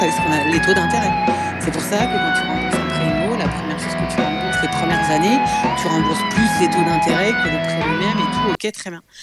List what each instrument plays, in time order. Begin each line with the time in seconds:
Already playing: distorted electric guitar B1 F#2 B2, lead electric guitar A5
0.18 picked electric bass F#1, distorted electric guitar B1, kick, ride
0.53 distorted electric guitar B1, lead electric guitar G#5, kick, ride
0.73 picked electric bass E2
0.91 distorted electric guitar E3, ride
1.09 kick
1.27 picked electric bass F#1, distorted electric guitar B2, snare, ride
1.63 distorted electric guitar B1, kick, ride
1.99 distorted electric guitar F#2, lead electric guitar F#5, kick, ride
2.18 picked electric bass B1
2.36 distorted electric guitar B2, ride
2.54 kick, snare
2.72 picked electric bass E2, distorted electric guitar F#2, lead electric guitar E5, snare, ride
2.91 picked electric bass D#2
3.09 distorted electric guitar B1, picked electric bass C#2, kick, ride
3.27 picked electric bass B1
3.45 picked electric bass B1, distorted electric guitar E2, kick, ride
3.82 picked electric bass B1, distorted electric guitar E4, ride
3.99 kick
4.17 picked electric bass C#2, distorted electric guitar B3, lead electric guitar F#5, snare, ride
4.54 distorted electric guitar E3, kick, ride
4.72 picked electric bass C#2
4.90 distorted electric guitar G#3, lead electric guitar G#5, kick, ride
5.27 picked electric bass B2, distorted electric guitar B3, ride
5.45 kick, snare
5.63 picked electric bass C#2, distorted electric guitar G#3, lead electric guitar B5, snare, ride
5.99 picked electric bass B1, distorted electric guitar E3, kick, ride
6.36 distorted electric guitar E2, lead electric guitar G#5, kick, ride
6.55 picked electric bass G#2
6.72 distorted electric guitar E4, snare, ride
6.90 kick
7.08 picked electric bass B1, distorted electric guitar B3, lead electric guitar F#5, snare, ride
7.45 distorted electric guitar E3, lead electric guitar E5, kick, ride
7.81 distorted electric guitar G#3, lead electric guitar B4, kick, ride
8.00 picked electric bass B1
8.18 distorted electric guitar B3, ride
8.36 kick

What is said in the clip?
avec ce qu'on a les taux d'intérêt. C'est pour ça que quand tu rembourses un prêt IMO, la première chose que tu rembourses les premières années, tu rembourses plus les taux d'intérêt que le prêt lui-même et tout. Ok, très bien.